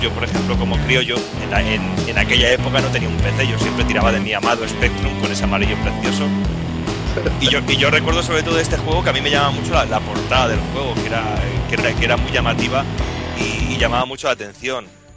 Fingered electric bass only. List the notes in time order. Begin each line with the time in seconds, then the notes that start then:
Already playing: E1
0.35 F#1
0.74 D2
0.96 muted fingered electric bass stroke
1.37 E1
1.57 A1
1.77 F#1
1.98 E1
2.17 A1
2.38 muted fingered electric bass stroke
2.58 B1
3.01 E1
3.19 A1
3.61 B1
4.02 G2
4.23 muted fingered electric bass stroke
4.64 A1
4.83 G2
5.63 A1
6.04 G2
6.45 E1
6.86 G#1
7.27 B1
7.69 G#1
8.09 E1
8.51 G#1
8.92 B1
9.34 G#1
9.73 E1
10.16 G#1
10.56 B1
10.97 G#1
11.37 E1
11.78 G#1
12.18 B1
12.59 G#1
13.00 E1
13.40 G#1
13.80 B1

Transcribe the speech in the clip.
Yo, por ejemplo, como crío, yo en, aquella época no tenía un PC, yo siempre tiraba de mi amado Spectrum con ese amarillo precioso. Y yo, recuerdo sobre todo este juego que a mí me llamaba mucho la, portada del juego, que era, que era, que era muy llamativa y, y llamaba mucho la atención.